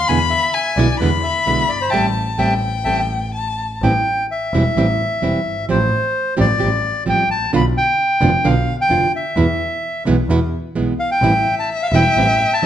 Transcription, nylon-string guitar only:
0.09 0.18 B2 medium
0.09 0.18 D3 medium
0.09 0.18 G#3 medium
0.09 0.18 B3 medium
0.09 0.18 E4 medium
0.77 0.86 B2 medium
0.77 0.87 D3 medium
0.77 0.87 G#3 medium
0.77 0.87 B3 medium
0.77 0.87 E4 medium
1.01 1.10 B2 medium
1.01 1.10 D3 medium
1.01 1.10 G#3 medium
1.01 1.10 B3 medium
1.01 1.10 E4 medium
1.47 1.64 B2 medium
1.47 1.64 D3 medium
1.47 1.64 G#3 medium
1.47 1.64 B3 medium
1.47 1.64 E4 medium
1.93 2.08 G3 medium
1.93 2.08 A3 medium
1.93 2.08 C4 medium
2.38 2.54 G3 medium
2.38 2.53 A3 medium
2.38 2.54 C4 medium
2.86 3.02 G3 medium
2.86 3.02 A3 medium
2.86 3.01 C4 medium
3.83 3.92 E3 medium
3.83 3.92 G3 medium
3.83 3.92 C4 medium
3.83 3.92 E4 medium
4.54 4.62 E3 medium
4.54 4.63 G3 medium
4.54 4.63 C4 medium
4.54 4.63 E4 medium
4.77 4.85 E3 medium
4.77 4.86 G3 medium
4.77 4.86 C4 medium
4.77 4.86 E4 medium
5.22 5.39 E3 medium
5.22 5.39 G3 medium
5.22 5.40 C4 medium
5.22 5.40 E4 medium
5.69 5.78 F3 medium
5.69 5.78 G3 medium
5.69 5.78 C4 medium
5.69 5.78 G4 medium
6.37 6.46 F3 medium
6.37 6.46 G3 medium
6.37 6.46 C4 medium
6.37 6.47 G4 medium
6.58 6.68 F3 medium
6.58 6.69 G3 medium
6.58 6.69 C4 medium
6.58 6.69 G4 loud
7.06 7.23 F3 medium
7.06 7.23 G3 medium
7.06 7.23 C4 medium
7.06 7.24 G4 medium
7.53 7.62 B2 medium
7.53 7.62 D3 medium
7.53 7.62 B3 medium
7.53 7.62 D4 medium
7.53 7.62 F4 medium
8.21 8.30 B2 medium
8.21 8.30 D3 medium
8.21 8.30 B3 medium
8.21 8.30 D4 loud
8.21 8.31 F4 loud
8.44 8.53 B2 medium
8.44 8.53 D3 medium
8.44 8.53 B3 medium
8.44 8.53 D4 medium
8.44 8.54 F4 medium
8.90 9.07 B2 medium
8.90 9.07 D3 medium
8.90 9.07 B3 medium
8.90 9.07 D4 medium
8.90 9.07 F4 medium
9.37 9.45 B2 medium
9.37 9.46 E3 medium
9.37 9.46 G#3 medium
9.37 9.46 B3 medium
9.37 9.46 E4 medium
10.06 10.15 B2 medium
10.06 10.15 E3 medium
10.06 10.16 G#3 medium
10.06 10.16 B3 medium
10.06 10.16 E4 medium
10.30 10.39 B2 medium
10.30 10.39 E3 medium
10.30 10.39 G#3 medium
10.30 10.39 B3 medium
10.30 10.39 E4 medium
10.75 10.93 B2 medium
10.75 10.93 E3 medium
10.75 10.93 G#3 medium
10.75 10.93 B3 medium
10.75 10.93 E4 medium
11.23 11.32 E3 medium
11.23 11.32 G3 medium
11.23 11.32 C4 medium
11.23 11.32 E4 medium
11.94 12.02 E3 medium
11.94 12.02 G3 medium
11.94 12.03 C4 medium
11.94 12.03 E4 medium
12.17 12.26 E3 medium
12.17 12.26 G3 medium
12.17 12.26 C4 medium
12.17 12.26 E4 medium
12.62 12.65 E3 medium

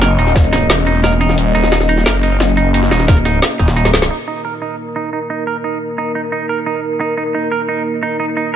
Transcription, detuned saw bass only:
0.00 0.17 F#1 loud
0.18 0.68 D#1 loud
0.70 1.36 E1 loud
1.38 1.53 D#1 medium
1.55 2.05 D#1 loud
2.06 2.90 F#1 loud
2.91 3.41 D#1 loud
3.59 4.09 D#1 loud

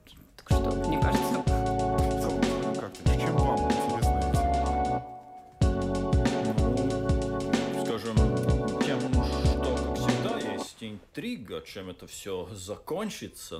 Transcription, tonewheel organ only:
0.50 1.40 C#3 medium
0.50 1.41 F#3 medium
0.50 1.41 A3 medium
0.50 1.41 C#4 medium
0.50 1.41 F#4 loud
1.46 2.79 C#3 medium
1.46 2.80 F#3 medium
1.46 2.80 A3 medium
1.46 2.80 C#4 medium
1.46 2.80 F#4 loud
3.06 3.96 D3 medium
3.06 3.96 A3 medium
3.06 3.96 B3 medium
3.06 3.96 C#4 medium
3.06 3.97 F#4 loud
4.01 4.97 A3 medium
4.01 4.98 B3 medium
4.01 4.98 C#4 medium
4.01 4.97 D4 medium
4.01 4.98 F#4 loud
5.61 6.51 C#3 medium
5.61 6.51 F#3 medium
5.61 6.51 A3 medium
5.61 6.52 C#4 medium
5.61 6.52 F#4 loud
6.57 7.90 C#3 medium
6.57 7.90 F#3 medium
6.57 7.91 A3 medium
6.57 7.91 C#4 medium
6.57 7.91 F#4 loud
8.16 9.06 D3 medium
8.16 9.06 A3 medium
8.16 9.07 B3 medium
8.16 9.07 C#4 medium
8.16 9.07 F#4 loud
9.12 10.62 A3 medium
9.12 10.62 B3 medium
9.12 10.62 C#4 medium
9.12 10.62 D4 medium
9.12 10.63 F#4 loud

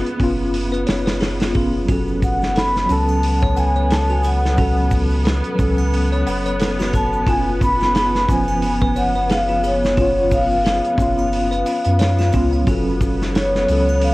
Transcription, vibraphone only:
2.24 2.58 F#5 medium
2.57 2.91 B5 loud
2.91 3.60 A5 loud
3.58 3.92 G#5 loud
3.93 4.11 A5 loud
4.11 4.25 G#5 medium
4.26 4.89 F#5 medium
6.95 7.26 A5 medium
7.29 7.44 G#5 loud
7.63 8.25 B5 loud
8.30 8.99 G#5 loud
8.98 9.32 F#5 loud
9.32 9.66 F5 loud
9.66 9.97 C#5 medium
9.99 10.33 C#5 loud
10.33 12.31 F5 medium
13.37 13.99 C#5 medium
14.04 14.14 F5 loud

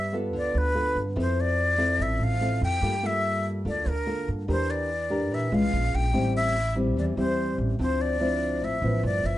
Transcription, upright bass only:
0.00 0.34 G2 medium
0.34 0.53 D2 medium
0.55 0.93 D2 medium
0.96 1.15 G2 medium
1.16 2.00 F2 loud
1.99 2.18 A1 medium
2.19 2.58 A1 medium
2.61 2.81 F2 medium
2.82 3.66 G2 medium
3.65 3.84 D2 medium
3.86 4.24 D2 medium
4.28 4.47 G2 medium
4.48 5.31 E2 medium
5.31 5.50 A#2 medium
5.52 5.71 C2 medium
5.73 5.92 A#1 medium
5.94 6.13 A#1 medium
6.14 6.96 A1 medium
6.96 7.16 E2 medium
7.17 7.56 E2 medium
7.58 7.78 A1 medium
7.79 8.62 D2 medium
8.62 8.81 A1 medium
8.82 9.02 A1 medium
9.03 9.23 G1 loud
9.24 9.37 G1 medium

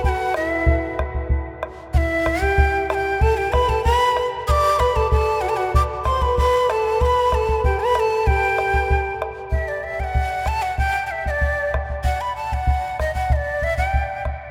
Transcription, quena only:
0.05 0.10 G5 medium
0.09 0.34 F#5 medium
0.36 0.95 E5 medium
1.94 2.44 E5 medium
1.94 1.98 F#5 medium
2.42 2.89 G5 medium
2.90 2.95 A5 medium
2.94 3.23 G5 medium
3.22 3.39 A5 medium
3.37 3.54 G5 medium
3.52 3.71 B5 medium
3.69 3.84 A5 medium
3.85 4.28 B5 loud
4.47 4.81 D6 loud
4.47 4.52 D#6 loud
4.79 4.97 B5 medium
4.96 5.11 A5 medium
5.12 5.43 A5 medium
5.41 5.51 F#5 medium
5.49 5.58 A5 medium
5.57 5.74 F#5 medium
5.75 5.82 D6 loud
6.05 6.23 C6 medium
6.22 6.37 B5 medium
6.38 6.72 B5 medium
6.70 7.03 A5 medium
7.01 7.07 C6 medium
7.06 7.36 B5 medium
7.34 7.64 A5 medium
7.65 7.81 G5 medium
7.80 7.95 B5 medium
7.95 8.01 B5 medium
8.00 8.28 A5 medium
8.27 9.21 G5 medium
9.51 9.70 E5 medium
9.68 9.85 D5 medium
9.84 10.01 E5 medium
10.00 10.05 G5 medium
10.04 10.49 F#5 medium
10.48 10.64 A5 medium
10.62 10.78 F#5 medium
10.79 11.04 G5 loud
11.06 11.12 G5 soft
11.11 11.26 E5 medium
11.27 11.71 D5 medium
11.27 11.31 D#5 medium
12.04 12.22 F#5 medium
12.21 12.36 B5 medium
12.36 12.55 A5 medium
12.53 13.00 F#5 medium
13.00 13.14 D#5 medium
13.15 13.34 F#5 medium
13.33 13.65 D5 medium
13.33 13.37 D#5 medium
13.64 13.77 E5 medium
13.78 14.22 G5 medium

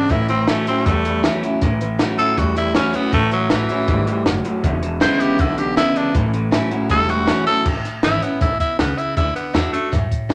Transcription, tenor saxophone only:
0.00 0.12 D4 medium
0.11 0.29 E4 medium
0.29 0.50 C4 medium
0.49 0.67 A3 medium
0.68 0.87 C4 medium
0.86 1.23 A3 loud
2.18 2.39 A4 loud
2.38 2.56 F#4 medium
2.58 2.75 E4 medium
2.76 2.97 C#4 medium
2.95 3.13 B3 medium
3.13 3.31 A3 loud
3.33 3.52 F#3 medium
3.51 4.24 E3 medium
5.02 5.22 C5 medium
5.21 5.42 G4 medium
5.40 5.60 E4 medium
5.58 5.77 G4 medium
5.77 5.98 E4 loud
5.97 6.15 D4 medium
6.91 7.11 A4 loud
7.10 7.46 F#4 medium
7.47 7.65 A4 loud
8.04 8.24 E4 loud
8.23 8.41 B3 medium
8.42 8.60 E4 medium
8.60 8.79 E4 medium
8.80 9.00 B3 medium
8.98 9.17 E4 medium
9.17 9.35 E4 medium
9.36 9.56 B3 medium
9.55 9.72 E4 medium
9.73 9.92 A3 medium

